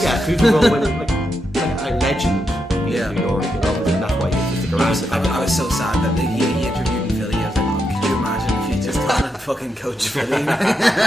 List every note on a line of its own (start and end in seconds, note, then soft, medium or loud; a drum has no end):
0.00 0.21 F#3 medium
0.00 0.21 C#4 medium
0.00 0.21 F4 medium
0.00 0.22 G#4 medium
0.00 0.16 F5 loud
0.04 0.15 F#1 medium
0.16 0.39 D#5 medium
0.16 muted fretless electric bass stroke soft
0.16 kick medium
0.16 closed hi-hat medium
0.28 0.38 F#1 medium
0.38 0.81 F#3 medium
0.38 0.54 F#3 medium
0.38 0.54 A#3 medium
0.38 0.81 C#4 medium
0.38 0.54 C#4 medium
0.38 0.81 F4 soft
0.38 0.54 F4 medium
0.38 0.81 G#4 medium
0.38 0.62 F#5 loud
0.38 kick loud
0.38 snare soft
0.38 closed hi-hat medium
0.51 muted fretless electric bass stroke soft
0.62 0.73 G#2 medium
0.62 0.77 A#3 soft
0.62 0.77 C#4 medium
0.62 0.77 F4 medium
0.62 1.06 F5 medium
0.62 kick medium
0.62 closed hi-hat medium
0.74 muted fretless electric bass stroke soft
0.85 0.96 D#2 loud
0.85 1.00 F#3 medium
0.85 1.00 A#3 medium
0.85 1.00 C#4 medium
0.85 1.00 F4 medium
0.85 kick medium
0.85 closed hi-hat medium
1.08 1.29 G1 loud
1.08 1.23 E3 medium
1.08 1.37 F3 medium
1.08 1.23 A3 medium
1.08 1.37 C4 medium
1.08 1.23 C4 medium
1.08 1.37 E4 medium
1.08 1.23 F4 medium
1.08 1.37 A4 medium
1.08 kick loud
1.08 closed hi-hat medium
1.32 closed hi-hat medium
1.44 1.54 G1 medium
1.54 1.70 E3 medium
1.54 1.83 F3 medium
1.54 1.70 A3 medium
1.54 1.83 C4 medium
1.54 1.70 C4 medium
1.54 1.83 E4 medium
1.54 1.70 F4 medium
1.54 1.83 A4 medium
1.54 1.78 G5 medium
1.54 snare loud
1.54 closed hi-hat medium
1.67 1.77 F1 medium
1.78 2.00 F5 loud
1.78 snare soft
1.78 closed hi-hat medium
1.90 2.00 F1 loud
2.01 2.15 E3 medium
2.01 2.43 F3 medium
2.01 2.16 A3 medium
2.01 2.43 C4 medium
2.01 2.15 C4 medium
2.01 2.43 E4 medium
2.01 2.16 F4 medium
2.01 2.43 A4 medium
2.01 2.23 A5 loud
2.01 kick loud
2.01 closed hi-hat medium
2.13 muted fretless electric bass stroke soft
2.24 2.35 G2 loud
2.24 2.39 A3 medium
2.24 2.39 C4 medium
2.24 2.39 F4 medium
2.24 2.67 F5 medium
2.24 kick medium
2.24 closed hi-hat medium
2.36 muted fretless electric bass stroke soft
2.47 2.58 D2 medium
2.47 2.62 E3 medium
2.47 2.62 A3 medium
2.47 2.62 C4 medium
2.47 2.62 F4 medium
2.47 kick medium
2.47 snare soft
2.47 closed hi-hat medium
2.70 2.91 G#1 loud
2.70 2.98 F#3 medium
2.70 2.84 F#3 medium
2.70 2.85 A#3 medium
2.70 2.98 C#4 medium
2.70 2.85 C#4 medium
2.70 2.98 F4 medium
2.70 2.85 F4 loud
2.70 2.98 A#4 medium
2.70 kick loud
2.70 closed hi-hat medium
2.95 snare medium
3.05 3.16 G#1 medium
3.16 3.44 F#3 medium
3.16 3.31 F#3 medium
3.16 3.31 A#3 medium
3.16 3.44 C#4 medium
3.16 3.31 C#4 medium
3.16 3.44 F4 medium
3.16 3.31 F4 medium
3.16 3.44 A#4 medium
3.16 high tom medium
3.28 3.39 F#1 medium
3.28 mid tom medium
3.40 3.55 A#3 soft
3.40 3.54 C#4 soft
3.40 3.54 F4 medium
3.40 3.51 F#5 medium
3.40 snare medium
3.50 3.62 F#1 medium
3.50 3.62 F5 medium
3.62 3.73 F#1 loud
3.62 3.77 E3 medium
3.62 4.05 G#3 medium
3.62 3.77 A#3 medium
3.62 4.04 D#4 medium
3.62 3.77 D#4 medium
3.62 4.05 E4 medium
3.62 3.77 G#4 medium
3.62 4.05 A#4 medium
3.62 3.74 D#5 loud
3.62 kick loud
3.62 snare medium
3.75 3.86 C#5 medium
3.75 mid tom medium
3.85 3.96 F#2 loud
3.85 4.00 A#3 medium
3.85 4.00 D#4 medium
3.85 4.00 G#4 medium
3.85 3.94 D#5 medium
3.85 snare loud
3.94 4.01 E5 medium
3.94 muted fretless electric bass stroke soft
4.03 4.10 D#5 medium
4.09 4.20 C#2 loud
4.09 4.23 E3 medium
4.09 4.23 A#3 medium
4.09 4.23 D#4 medium
4.09 4.24 G#4 medium
4.09 4.22 C#5 loud
4.09 kick loud
4.21 4.32 D#5 medium
4.21 floor tom medium
4.32 4.63 B1 medium
4.32 4.60 F#3 medium
4.32 4.46 F#3 medium
4.32 4.60 B3 medium
4.32 4.60 C#4 medium
4.32 4.46 C#4 medium
4.32 4.60 E4 medium
4.32 4.46 E4 medium
4.32 4.60 A4 medium
4.32 4.47 A4 medium
4.32 4.46 E5 medium
4.32 kick loud
4.32 crash loud
4.56 ride medium
4.66 4.87 E2 medium
4.77 4.92 F#3 medium
4.77 5.06 F#3 medium
4.77 5.06 B3 medium
4.77 4.92 C#4 medium
4.77 5.06 C#4 medium
4.77 5.06 E4 medium
4.77 4.93 E4 medium
4.77 5.06 A4 medium
4.77 4.93 A4 medium
4.77 snare loud
4.77 ride medium
4.89 5.00 B1 medium
5.03 snare soft
5.03 ride medium
5.12 5.23 F#2 medium
5.24 5.66 F#3 medium
5.24 5.39 F#3 medium
5.24 5.66 B3 medium
5.24 5.66 C#4 medium
5.24 5.39 C#4 medium
5.24 5.66 E4 medium
5.24 5.39 E4 medium
5.24 5.66 F#4 medium
5.24 5.39 A4 medium
5.24 kick loud
5.24 ride medium
5.36 5.48 E5 medium
5.36 muted fretless electric bass stroke soft
5.47 5.58 E2 medium
5.47 5.60 A5 medium
5.47 kick medium
5.47 snare soft
5.47 ride medium
5.58 5.71 C6 medium
5.58 muted fretless electric bass stroke soft
5.70 5.81 C#2 loud
5.70 5.84 F#3 medium
5.70 5.85 C#4 medium
5.70 5.85 E4 medium
5.70 5.85 A4 medium
5.70 5.83 C#6 loud
5.70 kick medium
5.70 snare soft
5.70 ride medium
5.83 5.94 C6 medium
5.93 6.25 E2 medium
5.93 6.08 F#3 medium
5.93 6.22 F#3 medium
5.93 6.08 B3 medium
5.93 6.22 B3 medium
5.93 6.08 D4 medium
5.93 6.22 D4 medium
5.93 6.22 E4 medium
5.93 6.08 A4 medium
5.93 6.22 A4 medium
5.93 6.06 B5 medium
5.93 kick loud
5.93 ride medium
6.08 6.18 G#5 medium
6.17 6.26 A5 loud
6.17 kick medium
6.17 ride medium
6.26 6.50 A2 medium
6.26 6.33 F#5 medium
6.34 6.41 D5 medium
6.39 6.54 F#3 medium
6.39 6.68 F#3 medium
6.39 6.54 B3 medium
6.39 6.68 B3 medium
6.39 6.68 D4 medium
6.39 6.54 D4 medium
6.39 6.68 E4 medium
6.39 6.68 G#4 medium
6.39 6.55 A4 medium
6.39 6.52 B4 medium
6.39 snare loud
6.39 ride medium
6.52 6.62 E2 medium
6.52 6.65 C#5 medium
6.62 6.78 B3 soft
6.62 6.77 D4 soft
6.62 6.77 A4 medium
6.62 6.76 D5 medium
6.62 kick medium
6.62 ride medium
6.75 6.86 B1 medium
6.75 6.82 F#5 medium
6.85 7.00 F#3 medium
6.85 7.28 F#3 medium
6.85 7.00 B3 medium
6.85 7.28 B3 medium
6.85 7.00 D4 medium
6.85 7.28 D4 medium
6.85 7.28 E4 medium
6.85 7.00 A4 medium
6.85 7.28 B4 medium
6.85 kick loud
6.85 snare soft
6.85 ride loud
6.98 muted fretless electric bass stroke soft
7.10 7.20 A2 loud
7.10 kick medium
7.10 ride medium
7.21 muted fretless electric bass stroke soft
7.32 7.43 A1 loud
7.32 7.47 F#3 medium
7.32 7.47 B3 medium
7.32 7.48 D4 medium
7.32 7.48 A4 medium
7.32 7.45 G#5 loud
7.32 kick medium
7.32 ride medium
7.45 7.56 F#5 medium
7.56 7.87 D2 medium
7.56 7.70 G3 medium
7.56 7.84 G3 medium
7.56 7.70 C4 medium
7.56 7.84 C4 medium
7.56 7.84 D4 medium
7.56 7.70 E4 medium
7.56 7.84 E4 medium
7.56 7.84 A4 medium
7.56 7.71 A4 medium
7.56 7.68 G5 medium
7.56 kick loud
7.56 ride medium
7.68 7.79 A5 loud
7.79 7.87 G5 medium
7.79 ride medium
7.87 8.12 G2 medium
7.87 7.95 F#5 medium
7.95 8.03 B5 medium
8.02 8.16 G3 medium
8.02 8.31 G3 medium
8.02 8.17 C4 medium
8.02 8.31 C4 medium
8.02 8.31 D4 medium
8.02 8.31 E4 medium
8.02 8.17 E4 medium
8.02 8.31 A4 medium
8.02 8.17 A4 medium
8.02 8.14 C6 loud
8.02 snare loud
8.02 ride medium
8.13 8.24 D2 medium
8.13 8.26 B5 medium
8.24 8.40 C4 soft
8.24 8.40 E4 soft
8.24 8.40 A4 medium
8.24 8.37 A5 loud
8.24 muted fretless electric bass stroke soft
8.24 ride medium
8.37 8.48 A1 medium
8.37 8.49 G5 medium
8.48 8.63 G3 medium
8.48 8.92 G3 medium
8.48 8.63 C4 medium
8.48 8.91 C4 medium
8.48 8.91 D4 medium
8.48 8.63 E4 medium
8.48 8.91 E4 medium
8.48 8.63 A4 medium
8.48 8.91 A4 medium
8.48 8.73 F#5 medium
8.48 kick loud
8.48 ride medium
8.60 muted fretless electric bass stroke soft
8.71 8.82 G2 medium
8.71 8.83 D5 medium
8.71 kick medium
8.71 ride medium
8.83 8.96 B4 medium
8.83 muted fretless electric bass stroke soft
8.94 9.06 D3 loud
8.94 9.09 G3 medium
8.94 9.09 C4 medium
8.94 9.09 E4 medium
8.94 9.10 A4 medium
8.94 9.08 C5 loud
8.94 kick medium
8.94 ride medium
9.08 9.15 A4 medium
9.17 9.22 A#1 medium
9.17 9.22 F3 medium
9.17 9.22 C4 medium
9.17 9.22 D#4 medium
9.17 9.22 G#4 medium
9.17 kick loud
9.17 ride medium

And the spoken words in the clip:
Yeah, two Super Bowl winning like like a legend in Yeah. New York. He'll obviously, and that's why you get to stick I around. was, I, was- I was so sad that he, he interviewed in Philly. I was like, oh, could you imagine if he just gone and fucking coached Philly?